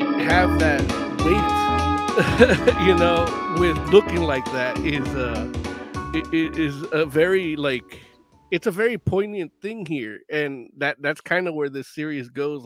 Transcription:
Already playing: tine electric piano G#3 D4 E4 A#4 B4
0.00 clean electric guitar C#4, tonewheel organ E4 G#4 D5
0.20 clean electric guitar B3
0.30 fm bass E2, tine electric piano G#3 D4 E4 B4, clean electric guitar D4, tonewheel organ E4 G#4 D5, kick, closed hi-hat, tambourine
0.60 clean electric guitar B3, closed hi-hat, tambourine
0.79 fm bass F#2, muted clean electric guitar stroke, kick, snare, closed hi-hat
0.89 clean electric guitar C#4, tonewheel organ E4 G#4 D5, snare, closed hi-hat, tambourine
1.19 fm bass D2, tenor saxophone G#4, muted clean electric guitar stroke, kick, open hi-hat, tambourine
1.38 clean electric guitar B3, tonewheel organ E4 G#4 D5, closed hi-hat
1.49 fm bass E2, closed hi-hat
1.68 fm bass E2, tonewheel organ E4 G#4 D5
1.79 clean electric guitar D4, closed hi-hat, tambourine
1.98 closed hi-hat
2.08 tenor saxophone F#4, muted clean electric guitar stroke, snare, closed hi-hat, tambourine
2.27 clean electric guitar C#4, tonewheel organ E4 G#4 D5, kick
2.38 fm bass E2, clean electric guitar B3, tenor saxophone E4, kick, closed hi-hat, tambourine
2.57 fm bass B1, tonewheel organ E4 G#4 D5, closed hi-hat
2.67 fm bass E2, tine electric piano G#3 D4 E4 B4, clean electric guitar D4, tonewheel organ E4 G#4 D5, tenor saxophone G#4, kick, closed hi-hat, tambourine
2.98 clean electric guitar B3, closed hi-hat, tambourine
3.16 fm bass F#2, muted clean electric guitar stroke, kick, snare, closed hi-hat
3.27 clean electric guitar C#4, tonewheel organ E4 G#4 D5, tenor saxophone F#4, snare, closed hi-hat, tambourine
3.57 fm bass D2, muted clean electric guitar stroke, kick, open hi-hat, tambourine
3.76 clean electric guitar B3, tonewheel organ E4 G#4 D5, kick, closed hi-hat
3.87 fm bass E2, tenor saxophone E4, closed hi-hat
4.06 fm bass E2, tonewheel organ E4 G#4 D5
4.16 clean electric guitar D4, tenor saxophone D4, closed hi-hat, tambourine
4.35 closed hi-hat
4.46 muted clean electric guitar stroke, snare, closed hi-hat, tambourine
4.65 tonewheel organ E4 G#4 D5
4.75 fm bass D2, tine electric piano A3 D4 F#4 A#4, clean electric guitar C#4, kick, closed hi-hat, tambourine
4.84 tine electric piano B4
4.95 fm bass A1, clean electric guitar B3, tonewheel organ F#4 B4 D5, closed hi-hat
5.05 fm bass D2, clean electric guitar D4, tonewheel organ F#4 B4 D5, kick, closed hi-hat, tambourine
5.35 clean electric guitar B3, closed hi-hat, tambourine
5.54 fm bass E2, muted clean electric guitar stroke, kick, snare, closed hi-hat
5.64 clean electric guitar C#4, tonewheel organ F#4 B4 D5, snare, closed hi-hat, tambourine
5.94 fm bass C#2, tenor saxophone F#4, muted clean electric guitar stroke, kick, open hi-hat, tambourine
6.14 clean electric guitar B3, tonewheel organ F#4 B4 D5, closed hi-hat
6.25 fm bass D2, closed hi-hat
6.43 fm bass D2, tonewheel organ F#4 B4 D5
6.54 clean electric guitar D4, closed hi-hat, tambourine
6.73 closed hi-hat
6.83 tenor saxophone F#4, muted clean electric guitar stroke, snare, closed hi-hat, tambourine
7.03 clean electric guitar C#4, tonewheel organ F#4 B4 D5, kick
7.13 fm bass D2, tine electric piano A3 D4 F#4 A#4, clean electric guitar B3, tenor saxophone E4, kick, closed hi-hat, tambourine
7.21 tine electric piano B4
7.32 fm bass A1, tonewheel organ F#4 B4 D5, tenor saxophone F#4, closed hi-hat
7.43 fm bass D2, clean electric guitar D4, tonewheel organ F#4 B4 D5, kick, closed hi-hat, tambourine
7.73 clean electric guitar C#4, closed hi-hat, tambourine
7.92 fm bass E2, tenor saxophone B4, muted clean electric guitar stroke, kick, snare, closed hi-hat
8.02 clean electric guitar B3, tonewheel organ F#4 B4 D5, snare, closed hi-hat, tambourine
8.32 fm bass C#2, tenor saxophone A4, muted clean electric guitar stroke, kick, open hi-hat, tambourine
8.51 clean electric guitar A3, tonewheel organ F#4 B4 D5, kick, closed hi-hat
8.62 fm bass D2, tenor saxophone F#4, closed hi-hat
8.81 fm bass D2, tonewheel organ F#4 B4 D5
8.92 clean electric guitar A3, kick, closed hi-hat, tambourine
9.11 closed hi-hat
9.51 tine electric piano A3 D4 F#4 A4

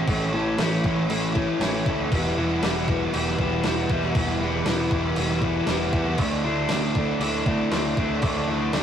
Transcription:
0.07 picked electric bass A1, overdriven electric guitar A2 E3 A3 C#4 E4, kick, crash
0.33 picked electric bass A1, overdriven electric guitar A3 C#4 E4
0.58 picked electric bass A1, overdriven electric guitar E3 A3 C#4 E4, snare, crash
0.83 picked electric bass A1, overdriven electric guitar A3 C#4 E4, kick
1.09 picked electric bass A1, overdriven electric guitar A2 E3 A3 C#4 E4, crash
1.35 overdriven electric guitar A3 C#4 E4, kick
1.60 picked electric bass A1, overdriven electric guitar E3 A3 C#4, snare, crash
1.65 overdriven electric guitar E4
1.86 picked electric bass D2, overdriven electric guitar A3 C#4 E4, kick
2.11 picked electric bass E1, overdriven electric guitar E3 G3 B3 E4, kick, crash
2.37 picked electric bass E1, overdriven electric guitar G3 B3 E4
2.63 picked electric bass E1, overdriven electric guitar E3 G3 B3 E4, snare, crash
2.88 overdriven electric guitar G3 B3 E4, kick
3.14 picked electric bass E1, overdriven electric guitar E3 G3 B3 E4, crash
3.27 snare
3.39 picked electric bass E1, overdriven electric guitar G3 B3 E4, kick
3.64 picked electric bass E1, overdriven electric guitar E3 G3 B3, snare, crash
3.68 overdriven electric guitar E4
3.89 picked electric bass E1, overdriven electric guitar B3 E4, kick
3.94 overdriven electric guitar G3
4.03 snare
4.15 picked electric bass E1, overdriven electric guitar E3 G3 B3, kick, crash
4.19 overdriven electric guitar E4
4.39 picked electric bass E1, overdriven electric guitar B3 E4
4.44 overdriven electric guitar G3
4.65 picked electric bass E1, overdriven electric guitar E3 G3 B3, snare, crash
4.70 overdriven electric guitar E4
4.91 picked electric bass E1, overdriven electric guitar B3 E4, kick
4.95 overdriven electric guitar G3
5.15 picked electric bass E1, overdriven electric guitar E3 G3 B3, crash
5.20 overdriven electric guitar E4
5.29 snare
5.42 overdriven electric guitar G3 B3 E4, kick
5.67 picked electric bass E1, overdriven electric guitar E3 G3 B3 E4, snare, crash
5.92 picked electric bass E2, overdriven electric guitar G3 B3 E4, kick
6.18 picked electric bass D2, overdriven electric guitar D3 A3 D4 E4, kick, crash
6.44 picked electric bass D2, overdriven electric guitar A3 D4 E4
6.69 picked electric bass D2, overdriven electric guitar D3 A3, snare, crash
6.73 overdriven electric guitar D4 E4
6.95 overdriven electric guitar A3 D4 E4, kick
7.20 picked electric bass D2, overdriven electric guitar D3 A3 D4, crash
7.24 overdriven electric guitar E4
7.46 picked electric bass D2, overdriven electric guitar A3 D4 E4, kick
7.72 picked electric bass D2, overdriven electric guitar D3 A3 D4 E4, snare, crash
7.97 picked electric bass D2, overdriven electric guitar A3 D4 E4, kick
8.22 picked electric bass D2, overdriven electric guitar D3 A3 D4 E4, kick, crash
8.48 picked electric bass D2, overdriven electric guitar D4 E4
8.52 overdriven electric guitar A3
8.73 picked electric bass D2, overdriven electric guitar D3 A3 D4 E4, snare, crash

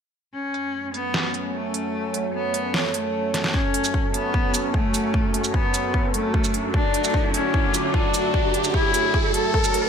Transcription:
0.34 supersaw synth F#2 F#3 A3 C#4, cello C#4, ambient pad F#4
0.54 ambient pad A4, closed hi-hat
0.83 ambient pad C#5
0.94 cello B3, closed hi-hat
1.14 snare
1.30 ambient pad A5
1.34 closed hi-hat
1.54 cello A3
1.74 closed hi-hat
2.14 closed hi-hat
2.34 cello B3
2.54 closed hi-hat
2.74 snare
2.94 cello A3, closed hi-hat
3.34 snare, closed hi-hat
3.44 snare
3.54 supersaw synth F#2 F#3 A3 C#4, cello C#4, kick, riser
3.74 closed hi-hat
3.84 shaker
3.94 kick
4.14 cello B3, closed hi-hat
4.34 kick
4.54 closed hi-hat, shaker
4.74 cello A3, kick
4.94 closed hi-hat, shaker
5.14 kick
5.34 closed hi-hat
5.44 shaker
5.54 cello B3, kick
5.74 closed hi-hat, shaker
5.94 kick
6.14 cello A3, closed hi-hat
6.34 kick
6.44 shaker
6.54 closed hi-hat
6.74 supersaw synth D3, cello D4, kick
6.89 ambient pad D6
6.94 closed hi-hat
7.04 shaker
7.14 kick
7.34 cello C#4, closed hi-hat
7.54 kick
7.74 closed hi-hat, shaker
7.94 cello D4, kick
8.14 closed hi-hat, shaker
8.34 kick
8.54 closed hi-hat
8.64 shaker
8.74 cello E4, kick
8.94 closed hi-hat, shaker
9.14 kick
9.34 cello A4, closed hi-hat
9.54 kick
9.64 shaker
9.74 closed hi-hat

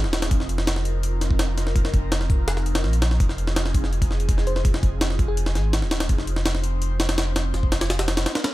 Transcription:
Already playing: analog synth pad C4 D#4 F4 G#4
0.04 sub bass D#1, snare
0.13 snare, closed hi-hat
0.22 snare, closed hi-hat
0.31 sub bass F1, analog synth pad A#4, kick, closed hi-hat
0.40 snare
0.49 closed hi-hat
0.58 snare
0.67 snare, closed hi-hat
0.76 snare
0.85 closed hi-hat
1.03 closed hi-hat
1.21 snare, closed hi-hat
1.31 kick
1.39 snare, closed hi-hat
1.58 snare, closed hi-hat
1.67 snare
1.76 sub bass F1, kick, closed hi-hat
1.85 snare
1.94 kick, closed hi-hat
2.12 snare, closed hi-hat
2.21 snare
2.30 kick, closed hi-hat
2.48 snare, closed hi-hat
2.57 snare
2.66 closed hi-hat
2.75 snare, closed hi-hat
2.84 sub bass A#1, snare
2.93 closed hi-hat
3.02 snare, closed hi-hat
3.11 snare
3.20 sub bass F1, analog synth pad G#4, kick, closed hi-hat
3.29 snare
3.38 closed hi-hat
3.47 snare
3.56 snare, closed hi-hat
3.66 snare
3.75 kick, closed hi-hat
3.84 snare
3.93 closed hi-hat
4.02 kick, closed hi-hat
4.11 snare
4.20 closed hi-hat
4.29 kick, closed hi-hat
4.38 snare
4.47 fm electric piano C5, closed hi-hat
4.56 fm electric piano C5, snare
4.65 sub bass F1, kick, closed hi-hat
4.74 snare
4.83 kick, closed hi-hat
5.01 snare, closed hi-hat
5.10 snare
5.19 kick, closed hi-hat
5.28 fm electric piano G#4
5.37 closed hi-hat
5.46 snare
5.55 sub bass G#1, snare, closed hi-hat
5.73 snare, closed hi-hat
5.82 sub bass D#1, snare
5.91 snare, closed hi-hat
6.00 snare, closed hi-hat
6.09 sub bass F1, analog synth pad C5, kick, closed hi-hat
6.18 snare
6.27 closed hi-hat
6.36 snare
6.46 snare, closed hi-hat
6.55 snare
6.64 closed hi-hat
6.82 closed hi-hat
7.00 snare, closed hi-hat
7.09 snare, closed hi-hat
7.18 snare, closed hi-hat
7.36 snare, closed hi-hat
7.54 sub bass F1, snare, closed hi-hat
7.63 kick
7.72 snare, closed hi-hat
7.81 snare, closed hi-hat
7.90 snare, closed hi-hat
7.99 snare, closed hi-hat
8.08 snare, closed hi-hat
8.17 snare, closed hi-hat
8.26 snare, closed hi-hat
8.35 snare, closed hi-hat
8.44 snare, closed hi-hat

